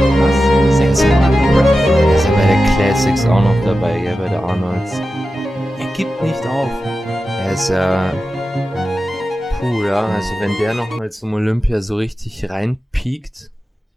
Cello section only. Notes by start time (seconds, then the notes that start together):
Already playing: C#3
0.99 C3
1.42 C#3
1.85 D#3
2.30 G#2
2.74 C3
3.18 A#2
3.62 G#2
3.84 G#2
4.06 G#2
4.26 G#2
4.48 G#2
4.70 G#2
4.92 C3
5.13 C3
5.35 C3
5.56 C3
5.77 C3
5.99 C3
6.20 A#2
6.42 A#2
6.63 A#2
6.85 A#2
7.06 A#2
7.27 A#2
7.48 C#3
7.69 C#3
7.90 C#3
8.12 C#3
8.33 C#3
8.54 C#3
8.76 F#2
10.04 F#2